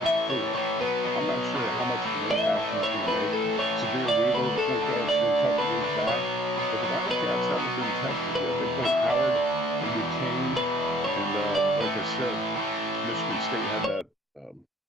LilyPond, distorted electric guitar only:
\new Staff \with { instrumentName = "Distorted electric guitar" } { \clef bass \time 4/4 \key a \major \tempo 4 = 120 <a, e a>4 <a, e a>8 <b, fis b>8 <b, fis b>4 <b, fis b>8 <b, fis b>8 | <a, e a>4 <a, e a>8 <a, e a>8 <a, e a>4 <a, e a>8 <a, e a>8 | <d a d'>4 <d a d'>8 <d a d'>8 <d a d'>4 <d a d'>8 <d a d'>8 | <b, fis b>4 <b, fis b>8 <b, fis b>8 <b, fis b>4 <b, fis b>8 <b, fis b>8 |
<e, b, e>4. <e, b, e>8 <d a d'>4. <e, b, e>8~ | <e, b, e>4 <e, b, e>4 <g, d g>4. <a, e a>8~ | <a, e a>4 <a, e a>4. <a, e a>4 r8 | }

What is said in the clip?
four. I'm not sure how much of an impact he's going to make. Sahvir Wheeler, the point guard for Kentucky, is back, but the Wildcats haven't been tested yet. They played Howard and Duquesne, and um, like I said, Michigan State had that um,